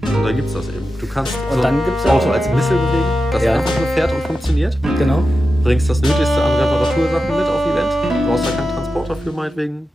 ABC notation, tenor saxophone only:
X:1
M:4/4
L:1/8
Q:"Swing" 1/4=50
K:Ab
V:1 name="Tenor saxophone"
z2 B, A, B, C2 z | z2 =D C D _F2 z |]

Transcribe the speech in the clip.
Und da gibt es das eben. Du kannst Und so dann gibt's ja Auto auch- als Missile bewegen, das Ja. einfach nur fährt und funktioniert. Genau. Bringst das Nötigste an Reparatursachen mit auf Event. Brauchst da keinen Transporter für, meinetwegen.